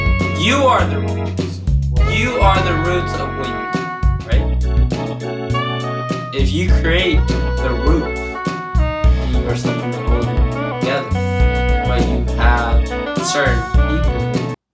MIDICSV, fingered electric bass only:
0, 0, Header, 1, 3, 480
1, 0, Start_track
1, 0, Tempo, 588813
1, 1613, Time_signature, 4, 2, 24, 8
1, 11857, End_track
2, 0, Start_track
2, 0, Title_t, "Fingered electric bass"
2, 0, Program_c, 0, 33
2, 52, Note_on_c, 0, 42, 90
2, 618, Note_off_c, 0, 42, 0
2, 649, Note_on_c, 0, 42, 84
2, 1339, Note_off_c, 0, 42, 0
2, 1365, Note_on_c, 0, 37, 93
2, 1590, Note_off_c, 0, 37, 0
2, 1605, Note_on_c, 0, 30, 86
2, 1830, Note_off_c, 0, 30, 0
2, 1972, Note_on_c, 0, 30, 80
2, 2903, Note_off_c, 0, 30, 0
2, 3285, Note_on_c, 0, 30, 86
2, 3404, Note_off_c, 0, 30, 0
2, 3524, Note_on_c, 0, 35, 94
2, 3865, Note_off_c, 0, 35, 0
2, 3890, Note_on_c, 0, 47, 86
2, 4458, Note_off_c, 0, 47, 0
2, 4482, Note_on_c, 0, 47, 95
2, 5176, Note_off_c, 0, 47, 0
2, 5211, Note_on_c, 0, 42, 87
2, 5434, Note_off_c, 0, 42, 0
2, 5452, Note_on_c, 0, 35, 94
2, 5675, Note_off_c, 0, 35, 0
2, 5818, Note_on_c, 0, 35, 81
2, 6747, Note_off_c, 0, 35, 0
2, 7132, Note_on_c, 0, 35, 89
2, 7248, Note_off_c, 0, 35, 0
2, 7371, Note_on_c, 0, 35, 82
2, 7709, Note_off_c, 0, 35, 0
2, 7735, Note_on_c, 0, 47, 86
2, 8300, Note_off_c, 0, 47, 0
2, 8337, Note_on_c, 0, 47, 80
2, 9023, Note_off_c, 0, 47, 0
2, 9058, Note_on_c, 0, 42, 98
2, 9277, Note_off_c, 0, 42, 0
2, 9293, Note_on_c, 0, 35, 91
2, 9514, Note_off_c, 0, 35, 0
2, 9664, Note_on_c, 0, 35, 82
2, 10587, Note_off_c, 0, 35, 0
2, 10976, Note_on_c, 0, 35, 102
2, 11089, Note_off_c, 0, 35, 0
2, 11204, Note_on_c, 0, 35, 93
2, 11543, Note_off_c, 0, 35, 0
2, 11573, Note_on_c, 0, 47, 88
2, 11857, Note_off_c, 0, 47, 0
2, 11857, End_track
3, 0, Start_track
3, 0, Title_t, "Muted fingered electric bass strokes"
3, 3421, Note_on_c, 9, 29, 38
3, 3502, Note_off_c, 9, 29, 0
3, 7264, Note_on_c, 9, 29, 38
3, 7345, Note_off_c, 9, 29, 0
3, 11857, End_track
0, 0, End_of_file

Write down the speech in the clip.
You are the roots. So what? You are the roots of what you create, right? Okay. If you create the roots, then you are something that holding you together. But you have certain people,